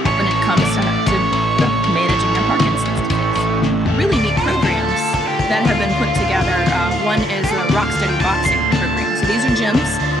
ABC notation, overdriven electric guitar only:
X:1
M:4/4
L:1/8
Q:1/4=118
K:Dm
V:1 name="Overdriven electric guitar"
[A,,E,A,^CEA]6- [A,,E,A,CEA] [A,,E,A,CEA] | [A,,E,A,^CEA]6- [A,,E,A,CEA] [A,,E,A,CEA] | D,, F A, F A, A,, D, F | D,, F A, F A, A,, D, F |
D,, F A, F A, A,, D, F |]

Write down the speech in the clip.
when it comes yeah. to, to managing their Parkinson's disease. Really neat programs that have been put together. Uh, one is a Rock Steady Boxing program. So these are gyms.